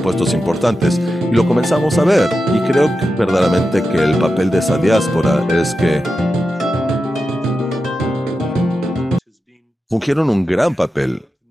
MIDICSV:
0, 0, Header, 1, 5, 480
1, 0, Start_track
1, 0, Key_signature, -1, "major"
1, 0, Tempo, 552486
1, 710, Time_signature, 4, 2, 24, 8
1, 7980, End_track
2, 0, Start_track
2, 0, Title_t, "Mandolin"
2, 0, Program_c, 0, 25
2, 1419, Note_on_c, 0, 81, 109
2, 1893, Note_off_c, 0, 81, 0
2, 1897, Note_on_c, 0, 76, 93
2, 1994, Note_off_c, 0, 76, 0
2, 2004, Note_on_c, 0, 76, 86
2, 2348, Note_off_c, 0, 76, 0
2, 2372, Note_on_c, 0, 79, 95
2, 2824, Note_off_c, 0, 79, 0
2, 2856, Note_on_c, 0, 77, 73
2, 2966, Note_off_c, 0, 77, 0
2, 2969, Note_on_c, 0, 76, 81
2, 3450, Note_off_c, 0, 76, 0
2, 3453, Note_on_c, 0, 77, 77
2, 3582, Note_off_c, 0, 77, 0
2, 3592, Note_on_c, 0, 76, 75
2, 4273, Note_off_c, 0, 76, 0
2, 4294, Note_on_c, 0, 72, 84
2, 4746, Note_off_c, 0, 72, 0
2, 4774, Note_on_c, 0, 79, 92
2, 5251, Note_off_c, 0, 79, 0
2, 5255, Note_on_c, 0, 77, 93
2, 5707, Note_off_c, 0, 77, 0
2, 5735, Note_on_c, 0, 76, 89
2, 6212, Note_off_c, 0, 76, 0
2, 6216, Note_on_c, 0, 75, 82
2, 6699, Note_off_c, 0, 75, 0
2, 6703, Note_on_c, 0, 74, 70
2, 6746, Note_off_c, 0, 74, 0
2, 6817, Note_on_c, 0, 72, 67
2, 7271, Note_off_c, 0, 72, 0
2, 7980, End_track
3, 0, Start_track
3, 0, Title_t, "Nylon-string guitar"
3, 0, Program_c, 1, 24
3, 0, Note_on_c, 1, 48, 59
3, 102, Note_on_c, 1, 55, 56
3, 107, Note_on_c, 1, 58, 66
3, 110, Note_on_c, 1, 64, 72
3, 212, Note_off_c, 1, 48, 0
3, 241, Note_on_c, 1, 43, 55
3, 308, Note_off_c, 1, 55, 0
3, 311, Note_off_c, 1, 58, 0
3, 311, Note_off_c, 1, 64, 0
3, 366, Note_on_c, 1, 55, 59
3, 370, Note_on_c, 1, 58, 69
3, 374, Note_on_c, 1, 64, 64
3, 679, Note_off_c, 1, 55, 0
3, 680, Note_off_c, 1, 58, 0
3, 683, Note_off_c, 1, 64, 0
3, 691, Note_off_c, 1, 43, 0
3, 715, Note_on_c, 1, 53, 50
3, 717, Note_on_c, 1, 60, 56
3, 723, Note_on_c, 1, 64, 53
3, 723, Note_on_c, 1, 69, 57
3, 1033, Note_off_c, 1, 60, 0
3, 1035, Note_off_c, 1, 64, 0
3, 1037, Note_off_c, 1, 69, 0
3, 1054, Note_on_c, 1, 60, 57
3, 1059, Note_on_c, 1, 69, 61
3, 1060, Note_on_c, 1, 64, 68
3, 1168, Note_off_c, 1, 53, 0
3, 1194, Note_on_c, 1, 48, 59
3, 1263, Note_off_c, 1, 60, 0
3, 1264, Note_off_c, 1, 64, 0
3, 1265, Note_off_c, 1, 69, 0
3, 1319, Note_on_c, 1, 60, 60
3, 1322, Note_on_c, 1, 64, 64
3, 1324, Note_on_c, 1, 69, 71
3, 1634, Note_off_c, 1, 60, 0
3, 1635, Note_off_c, 1, 64, 0
3, 1636, Note_off_c, 1, 69, 0
3, 1646, Note_off_c, 1, 48, 0
3, 1674, Note_on_c, 1, 53, 63
3, 1677, Note_on_c, 1, 60, 62
3, 1678, Note_on_c, 1, 64, 58
3, 1682, Note_on_c, 1, 69, 68
3, 1992, Note_off_c, 1, 60, 0
3, 1993, Note_off_c, 1, 64, 0
3, 1995, Note_off_c, 1, 69, 0
3, 2013, Note_on_c, 1, 60, 66
3, 2017, Note_on_c, 1, 64, 66
3, 2018, Note_on_c, 1, 69, 65
3, 2125, Note_off_c, 1, 53, 0
3, 2154, Note_on_c, 1, 48, 54
3, 2221, Note_off_c, 1, 60, 0
3, 2222, Note_off_c, 1, 64, 0
3, 2223, Note_off_c, 1, 69, 0
3, 2277, Note_on_c, 1, 60, 58
3, 2280, Note_on_c, 1, 64, 61
3, 2285, Note_on_c, 1, 69, 72
3, 2592, Note_off_c, 1, 60, 0
3, 2594, Note_off_c, 1, 64, 0
3, 2596, Note_off_c, 1, 69, 0
3, 2605, Note_off_c, 1, 48, 0
3, 2626, Note_on_c, 1, 53, 60
3, 2627, Note_on_c, 1, 43, 51
3, 2629, Note_on_c, 1, 58, 56
3, 2635, Note_on_c, 1, 62, 57
3, 2849, Note_off_c, 1, 53, 0
3, 2852, Note_off_c, 1, 58, 0
3, 2853, Note_off_c, 1, 62, 0
3, 2973, Note_on_c, 1, 53, 55
3, 2978, Note_on_c, 1, 58, 65
3, 2979, Note_on_c, 1, 62, 61
3, 3082, Note_off_c, 1, 43, 0
3, 3106, Note_on_c, 1, 50, 55
3, 3180, Note_off_c, 1, 53, 0
3, 3181, Note_off_c, 1, 58, 0
3, 3183, Note_off_c, 1, 62, 0
3, 3230, Note_on_c, 1, 53, 64
3, 3234, Note_on_c, 1, 58, 59
3, 3239, Note_on_c, 1, 62, 68
3, 3548, Note_off_c, 1, 53, 0
3, 3550, Note_off_c, 1, 58, 0
3, 3552, Note_off_c, 1, 62, 0
3, 3561, Note_off_c, 1, 50, 0
3, 3585, Note_on_c, 1, 42, 62
3, 3585, Note_on_c, 1, 52, 64
3, 3588, Note_on_c, 1, 58, 59
3, 3591, Note_on_c, 1, 60, 66
3, 3809, Note_off_c, 1, 52, 0
3, 3811, Note_off_c, 1, 58, 0
3, 3812, Note_off_c, 1, 60, 0
3, 3929, Note_on_c, 1, 52, 66
3, 3933, Note_on_c, 1, 58, 58
3, 3939, Note_on_c, 1, 60, 69
3, 4040, Note_off_c, 1, 42, 0
3, 4061, Note_on_c, 1, 49, 55
3, 4138, Note_off_c, 1, 52, 0
3, 4140, Note_off_c, 1, 58, 0
3, 4142, Note_off_c, 1, 60, 0
3, 4186, Note_on_c, 1, 52, 62
3, 4191, Note_on_c, 1, 58, 66
3, 4193, Note_on_c, 1, 60, 70
3, 4507, Note_off_c, 1, 52, 0
3, 4508, Note_off_c, 1, 58, 0
3, 4510, Note_off_c, 1, 60, 0
3, 4519, Note_off_c, 1, 49, 0
3, 4545, Note_on_c, 1, 57, 52
3, 4546, Note_on_c, 1, 53, 50
3, 4549, Note_on_c, 1, 62, 49
3, 4552, Note_on_c, 1, 67, 58
3, 4626, Note_off_c, 1, 57, 0
3, 4628, Note_off_c, 1, 62, 0
3, 4630, Note_off_c, 1, 67, 0
3, 4669, Note_on_c, 1, 57, 59
3, 4674, Note_on_c, 1, 62, 50
3, 4675, Note_on_c, 1, 67, 62
3, 4989, Note_off_c, 1, 57, 0
3, 4991, Note_off_c, 1, 62, 0
3, 4992, Note_off_c, 1, 67, 0
3, 5002, Note_off_c, 1, 53, 0
3, 5025, Note_on_c, 1, 48, 48
3, 5029, Note_on_c, 1, 57, 50
3, 5030, Note_on_c, 1, 62, 51
3, 5034, Note_on_c, 1, 67, 53
3, 5168, Note_off_c, 1, 57, 0
3, 5169, Note_off_c, 1, 62, 0
3, 5171, Note_off_c, 1, 67, 0
3, 5259, Note_on_c, 1, 57, 51
3, 5263, Note_on_c, 1, 62, 50
3, 5268, Note_on_c, 1, 67, 56
3, 5334, Note_off_c, 1, 57, 0
3, 5336, Note_off_c, 1, 62, 0
3, 5338, Note_off_c, 1, 67, 0
3, 5371, Note_on_c, 1, 57, 61
3, 5376, Note_on_c, 1, 67, 59
3, 5377, Note_on_c, 1, 62, 56
3, 5482, Note_off_c, 1, 48, 0
3, 5509, Note_on_c, 1, 53, 55
3, 5701, Note_off_c, 1, 57, 0
3, 5703, Note_off_c, 1, 62, 0
3, 5704, Note_off_c, 1, 67, 0
3, 5741, Note_on_c, 1, 57, 49
3, 5745, Note_on_c, 1, 62, 56
3, 5751, Note_on_c, 1, 67, 53
3, 5965, Note_off_c, 1, 53, 0
3, 5970, Note_off_c, 1, 57, 0
3, 5972, Note_off_c, 1, 62, 0
3, 5974, Note_off_c, 1, 67, 0
3, 6119, Note_on_c, 1, 57, 54
3, 6125, Note_on_c, 1, 67, 61
3, 6436, Note_off_c, 1, 57, 0
3, 6439, Note_off_c, 1, 67, 0
3, 6471, Note_on_c, 1, 48, 53
3, 6473, Note_on_c, 1, 58, 49
3, 6475, Note_on_c, 1, 63, 45
3, 6482, Note_on_c, 1, 67, 56
3, 6552, Note_off_c, 1, 58, 0
3, 6554, Note_off_c, 1, 63, 0
3, 6556, Note_off_c, 1, 67, 0
3, 6594, Note_on_c, 1, 58, 62
3, 6598, Note_on_c, 1, 63, 56
3, 6602, Note_on_c, 1, 67, 60
3, 6914, Note_off_c, 1, 58, 0
3, 6917, Note_off_c, 1, 63, 0
3, 6918, Note_off_c, 1, 67, 0
3, 6928, Note_off_c, 1, 48, 0
3, 6952, Note_on_c, 1, 43, 51
3, 6958, Note_on_c, 1, 58, 56
3, 6959, Note_on_c, 1, 63, 53
3, 6963, Note_on_c, 1, 67, 58
3, 7276, Note_off_c, 1, 58, 0
3, 7278, Note_off_c, 1, 63, 0
3, 7279, Note_off_c, 1, 67, 0
3, 7295, Note_on_c, 1, 51, 65
3, 7301, Note_on_c, 1, 57, 60
3, 7302, Note_on_c, 1, 60, 64
3, 7410, Note_off_c, 1, 43, 0
3, 7432, Note_on_c, 1, 41, 58
3, 7627, Note_off_c, 1, 51, 0
3, 7628, Note_off_c, 1, 57, 0
3, 7630, Note_off_c, 1, 60, 0
3, 7668, Note_on_c, 1, 51, 53
3, 7673, Note_on_c, 1, 57, 53
3, 7676, Note_on_c, 1, 60, 65
3, 7813, Note_off_c, 1, 51, 0
3, 7815, Note_off_c, 1, 57, 0
3, 7816, Note_off_c, 1, 60, 0
3, 7890, Note_off_c, 1, 41, 0
3, 7915, Note_on_c, 1, 48, 54
3, 7919, Note_on_c, 1, 51, 54
3, 7922, Note_on_c, 1, 60, 57
3, 7924, Note_on_c, 1, 57, 58
3, 7980, Note_off_c, 1, 48, 0
3, 7980, Note_off_c, 1, 51, 0
3, 7980, Note_off_c, 1, 57, 0
3, 7980, Note_off_c, 1, 60, 0
3, 7980, End_track
4, 0, Start_track
4, 0, Title_t, "Nylon-string guitar"
4, 0, Program_c, 2, 24
4, 230, Note_on_c, 2, 55, 81
4, 637, Note_off_c, 2, 55, 0
4, 711, Note_on_c, 2, 53, 96
4, 1117, Note_off_c, 2, 53, 0
4, 1188, Note_on_c, 2, 53, 93
4, 1595, Note_off_c, 2, 53, 0
4, 1668, Note_on_c, 2, 53, 88
4, 1871, Note_off_c, 2, 53, 0
4, 2146, Note_on_c, 2, 54, 83
4, 2553, Note_off_c, 2, 54, 0
4, 2622, Note_on_c, 2, 55, 94
4, 3030, Note_off_c, 2, 55, 0
4, 3104, Note_on_c, 2, 55, 93
4, 3512, Note_off_c, 2, 55, 0
4, 3585, Note_on_c, 2, 54, 94
4, 3789, Note_off_c, 2, 54, 0
4, 4067, Note_on_c, 2, 52, 78
4, 4474, Note_off_c, 2, 52, 0
4, 4545, Note_on_c, 2, 53, 92
4, 4953, Note_off_c, 2, 53, 0
4, 5025, Note_on_c, 2, 53, 90
4, 5331, Note_off_c, 2, 53, 0
4, 5369, Note_on_c, 2, 53, 84
4, 5478, Note_off_c, 2, 53, 0
4, 5507, Note_on_c, 2, 53, 83
4, 5814, Note_off_c, 2, 53, 0
4, 5854, Note_on_c, 2, 48, 81
4, 5962, Note_off_c, 2, 48, 0
4, 5988, Note_on_c, 2, 49, 78
4, 6469, Note_off_c, 2, 49, 0
4, 6469, Note_on_c, 2, 48, 87
4, 6878, Note_off_c, 2, 48, 0
4, 6951, Note_on_c, 2, 48, 89
4, 7258, Note_off_c, 2, 48, 0
4, 7298, Note_on_c, 2, 51, 78
4, 7407, Note_off_c, 2, 51, 0
4, 7431, Note_on_c, 2, 53, 83
4, 7739, Note_off_c, 2, 53, 0
4, 7779, Note_on_c, 2, 48, 83
4, 7888, Note_off_c, 2, 48, 0
4, 7914, Note_on_c, 2, 53, 81
4, 7980, Note_off_c, 2, 53, 0
4, 7980, End_track
5, 0, Start_track
5, 0, Title_t, "Pandeiro"
5, 97, Note_on_c, 9, 54, 57
5, 183, Note_off_c, 9, 54, 0
5, 229, Note_on_c, 9, 54, 89
5, 316, Note_off_c, 9, 54, 0
5, 360, Note_on_c, 9, 54, 32
5, 446, Note_off_c, 9, 54, 0
5, 464, Note_on_c, 9, 54, 60
5, 551, Note_off_c, 9, 54, 0
5, 577, Note_on_c, 9, 54, 55
5, 664, Note_off_c, 9, 54, 0
5, 709, Note_on_c, 9, 54, 89
5, 796, Note_off_c, 9, 54, 0
5, 832, Note_on_c, 9, 54, 34
5, 919, Note_off_c, 9, 54, 0
5, 934, Note_on_c, 9, 54, 64
5, 1021, Note_off_c, 9, 54, 0
5, 1050, Note_on_c, 9, 54, 60
5, 1137, Note_off_c, 9, 54, 0
5, 1183, Note_on_c, 9, 54, 81
5, 1269, Note_off_c, 9, 54, 0
5, 1309, Note_on_c, 9, 54, 36
5, 1396, Note_off_c, 9, 54, 0
5, 1416, Note_on_c, 9, 54, 63
5, 1503, Note_off_c, 9, 54, 0
5, 1529, Note_on_c, 9, 54, 58
5, 1616, Note_off_c, 9, 54, 0
5, 1663, Note_on_c, 9, 54, 79
5, 1750, Note_off_c, 9, 54, 0
5, 1789, Note_on_c, 9, 54, 34
5, 1875, Note_off_c, 9, 54, 0
5, 1893, Note_on_c, 9, 54, 67
5, 1979, Note_off_c, 9, 54, 0
5, 2009, Note_on_c, 9, 54, 58
5, 2096, Note_off_c, 9, 54, 0
5, 2144, Note_on_c, 9, 54, 88
5, 2231, Note_off_c, 9, 54, 0
5, 2268, Note_on_c, 9, 54, 35
5, 2355, Note_off_c, 9, 54, 0
5, 2375, Note_on_c, 9, 54, 58
5, 2462, Note_off_c, 9, 54, 0
5, 2487, Note_on_c, 9, 54, 61
5, 2574, Note_off_c, 9, 54, 0
5, 2622, Note_on_c, 9, 54, 85
5, 2708, Note_off_c, 9, 54, 0
5, 2751, Note_on_c, 9, 54, 36
5, 2838, Note_off_c, 9, 54, 0
5, 2857, Note_on_c, 9, 54, 62
5, 2944, Note_off_c, 9, 54, 0
5, 2971, Note_on_c, 9, 54, 60
5, 3058, Note_off_c, 9, 54, 0
5, 3107, Note_on_c, 9, 54, 84
5, 3194, Note_off_c, 9, 54, 0
5, 3232, Note_on_c, 9, 54, 34
5, 3319, Note_off_c, 9, 54, 0
5, 3338, Note_on_c, 9, 54, 69
5, 3425, Note_off_c, 9, 54, 0
5, 3451, Note_on_c, 9, 54, 55
5, 3538, Note_off_c, 9, 54, 0
5, 3586, Note_on_c, 9, 54, 83
5, 3673, Note_off_c, 9, 54, 0
5, 3711, Note_on_c, 9, 54, 35
5, 3798, Note_off_c, 9, 54, 0
5, 3819, Note_on_c, 9, 54, 65
5, 3906, Note_off_c, 9, 54, 0
5, 3932, Note_on_c, 9, 54, 58
5, 4019, Note_off_c, 9, 54, 0
5, 4067, Note_on_c, 9, 54, 80
5, 4154, Note_off_c, 9, 54, 0
5, 4196, Note_on_c, 9, 54, 34
5, 4283, Note_off_c, 9, 54, 0
5, 4298, Note_on_c, 9, 54, 65
5, 4385, Note_off_c, 9, 54, 0
5, 4411, Note_on_c, 9, 54, 63
5, 4498, Note_off_c, 9, 54, 0
5, 4546, Note_on_c, 9, 54, 84
5, 4633, Note_off_c, 9, 54, 0
5, 4672, Note_on_c, 9, 54, 31
5, 4759, Note_off_c, 9, 54, 0
5, 4779, Note_on_c, 9, 54, 63
5, 4866, Note_off_c, 9, 54, 0
5, 4893, Note_on_c, 9, 54, 54
5, 4980, Note_off_c, 9, 54, 0
5, 5027, Note_on_c, 9, 54, 72
5, 5114, Note_off_c, 9, 54, 0
5, 5155, Note_on_c, 9, 54, 31
5, 5242, Note_off_c, 9, 54, 0
5, 5261, Note_on_c, 9, 54, 63
5, 5348, Note_off_c, 9, 54, 0
5, 5374, Note_on_c, 9, 54, 53
5, 5460, Note_off_c, 9, 54, 0
5, 5508, Note_on_c, 9, 54, 70
5, 5595, Note_off_c, 9, 54, 0
5, 5637, Note_on_c, 9, 54, 31
5, 5724, Note_off_c, 9, 54, 0
5, 5739, Note_on_c, 9, 54, 64
5, 5825, Note_off_c, 9, 54, 0
5, 5850, Note_on_c, 9, 54, 55
5, 5937, Note_off_c, 9, 54, 0
5, 5985, Note_on_c, 9, 54, 82
5, 6072, Note_off_c, 9, 54, 0
5, 6113, Note_on_c, 9, 54, 31
5, 6200, Note_off_c, 9, 54, 0
5, 6218, Note_on_c, 9, 54, 55
5, 6304, Note_off_c, 9, 54, 0
5, 6330, Note_on_c, 9, 54, 57
5, 6417, Note_off_c, 9, 54, 0
5, 6464, Note_on_c, 9, 54, 77
5, 6551, Note_off_c, 9, 54, 0
5, 6593, Note_on_c, 9, 54, 31
5, 6680, Note_off_c, 9, 54, 0
5, 6701, Note_on_c, 9, 54, 63
5, 6788, Note_off_c, 9, 54, 0
5, 6814, Note_on_c, 9, 54, 54
5, 6901, Note_off_c, 9, 54, 0
5, 6949, Note_on_c, 9, 54, 79
5, 7036, Note_off_c, 9, 54, 0
5, 7078, Note_on_c, 9, 54, 33
5, 7165, Note_off_c, 9, 54, 0
5, 7183, Note_on_c, 9, 54, 66
5, 7270, Note_off_c, 9, 54, 0
5, 7296, Note_on_c, 9, 54, 49
5, 7383, Note_off_c, 9, 54, 0
5, 7432, Note_on_c, 9, 54, 74
5, 7519, Note_off_c, 9, 54, 0
5, 7562, Note_on_c, 9, 54, 30
5, 7649, Note_off_c, 9, 54, 0
5, 7668, Note_on_c, 9, 54, 64
5, 7755, Note_off_c, 9, 54, 0
5, 7781, Note_on_c, 9, 54, 51
5, 7868, Note_off_c, 9, 54, 0
5, 7917, Note_on_c, 9, 54, 78
5, 7980, Note_off_c, 9, 54, 0
5, 7980, End_track
0, 0, End_of_file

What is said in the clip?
puestos importantes. Y lo comenzamos a ver. Y creo que verdaderamente que el papel de esa diáspora es que fungieron un gran papel.